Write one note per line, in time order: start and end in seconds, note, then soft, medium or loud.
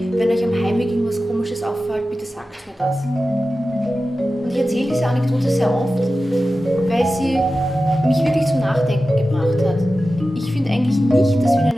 0.00 0.46 F#2 medium
0.00 0.23 F#3 soft
0.00 0.10 C#5 medium
0.12 0.43 F#4 soft
0.12 0.49 A#4 medium
0.32 0.47 F#3 soft
0.46 2.74 G#2 soft
0.46 2.75 F#3 soft
0.46 2.76 A#3 soft
0.51 0.59 G#4 medium
0.59 0.68 G#4 soft
0.68 0.75 G#4 medium
0.75 0.82 G#4 soft
0.82 0.91 G#4 soft
0.91 0.99 G#4 soft
0.99 1.06 G#4 medium
1.06 1.14 G#4 soft
1.14 1.22 G#4 medium
1.22 1.30 G#4 soft
1.30 1.37 G#4 medium
1.37 1.45 G#4 soft
1.45 1.54 G#4 soft
1.54 1.61 G#4 soft
1.61 1.69 G#4 soft
1.69 1.77 G#4 soft
1.77 1.84 G#4 soft
1.84 1.92 G#4 soft
1.92 2.02 G#4 medium
2.80 4.87 C#3 medium
2.80 3.14 C#5 medium
2.80 3.14 F#5 medium
3.04 3.41 B3 soft
3.16 3.23 C#5 soft
3.16 3.23 E5 medium
3.23 3.31 C#5 soft
3.23 3.30 E5 medium
3.28 3.65 G#3 soft
3.28 3.38 C#5 soft
3.28 3.37 E5 medium
3.37 3.45 C#5 soft
3.37 3.43 E5 soft
3.43 3.53 C#5 soft
3.43 3.50 E5 medium
3.50 3.74 A#3 soft
3.50 3.61 C#5 soft
3.50 3.57 E5 soft
3.57 3.68 C#5 soft
3.57 3.63 E5 medium
3.63 3.70 E5 soft
3.68 3.75 C#5 soft
3.68 3.76 E5 medium
3.73 4.11 G#3 soft
3.73 3.81 C#5 soft
3.73 3.82 E5 soft
3.85 4.18 B4 medium
3.85 4.19 D#5 medium
3.96 4.34 B3 soft
4.18 4.57 G#3 soft
4.18 4.53 G#4 soft
4.18 4.53 C#5 medium
4.43 4.67 F#3 soft
4.55 4.89 G#4 medium
4.55 4.89 B4 medium
4.68 4.91 G#3 soft
4.90 6.96 B2 medium
4.90 5.41 B4 medium
4.90 5.41 D#5 medium
5.15 5.53 C#4 soft
5.38 5.75 F#3 soft
5.45 5.61 A#4 medium
5.45 5.62 C#5 medium
5.61 5.84 G#3 soft
5.61 5.94 B4 medium
5.61 5.95 D#5 medium
5.85 6.22 F#3 soft
5.97 6.29 G#4 soft
5.97 6.30 B4 medium
6.08 6.45 C#4 soft
6.31 6.68 F#3 soft
6.31 6.64 G#4 medium
6.31 6.64 B4 medium
6.54 6.77 E3 soft
6.65 6.98 A#4 medium
6.65 6.99 C#5 medium
6.77 7.00 F#3 soft
7.00 9.04 F#2 medium
7.00 7.33 E5 medium
7.00 7.33 G#5 medium
7.23 7.60 E4 soft
7.35 7.42 C#5 medium
7.35 7.42 F#5 medium
7.42 7.49 C#5 soft
7.42 7.48 F#5 medium
7.46 7.83 C#3 medium
7.46 7.57 C#5 soft
7.46 7.54 F#5 medium
7.54 7.64 C#5 soft
7.54 7.61 F#5 medium
7.61 7.71 C#5 medium
7.61 7.67 F#5 medium
7.67 7.93 D#3 soft
7.67 7.79 C#5 soft
7.67 7.74 F#5 medium
7.74 7.80 F#5 medium
7.79 7.86 C#5 soft
7.79 7.87 F#5 medium
7.86 7.92 C#5 soft
7.86 7.93 F#5 medium
7.92 8.30 C#3 soft
7.92 8.00 C#5 medium
7.92 8.02 F#5 medium
8.04 8.12 C#5 medium
8.04 8.12 E5 medium
8.12 8.19 C#5 soft
8.12 8.19 E5 medium
8.17 8.53 E4 medium
8.17 8.27 C#5 soft
8.17 8.26 E5 medium
8.26 8.34 C#5 soft
8.26 8.33 E5 medium
8.33 8.41 C#5 soft
8.33 8.40 E5 medium
8.40 8.76 C#3 medium
8.40 8.48 C#5 soft
8.40 8.48 E5 medium
8.48 8.55 C#5 soft
8.48 8.55 E5 medium
8.55 8.63 C#5 soft
8.55 8.62 E5 medium
8.62 8.85 B2 soft
8.62 8.69 C#5 soft
8.62 8.70 E5 medium
8.73 9.06 B4 medium
8.73 9.07 D#5 medium
8.85 9.08 C#3 medium
9.08 10.40 A2 medium
9.08 9.41 A4 medium
9.08 9.41 C#5 medium
9.31 9.67 D#4 medium
9.42 9.59 G#4 medium
9.42 9.59 B4 medium
9.53 9.90 E3 medium
9.59 10.07 A4 medium
9.59 10.08 C#5 medium
9.75 9.98 F#3 medium
9.99 10.35 E3 medium
10.20 10.43 D#4 medium
10.43 11.09 A#2 medium
10.66 10.87 G#3 medium
10.88 11.09 G#3 medium
10.88 11.09 C#4 medium
11.11 11.71 G#2 medium
11.11 11.44 B4 medium
11.11 11.44 D#5 loud
11.33 11.71 B3 medium
11.45 11.71 C#5 medium
11.45 11.71 F5 medium
11.57 11.71 D#3 medium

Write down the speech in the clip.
wenn euch am Heimweg irgendwas Komisches auffällt, bitte sagt mir das. Und ich erzähle diese Anekdote sehr oft, weil sie mich wirklich zum Nachdenken gebracht hat. Ich finde eigentlich nicht, dass wir in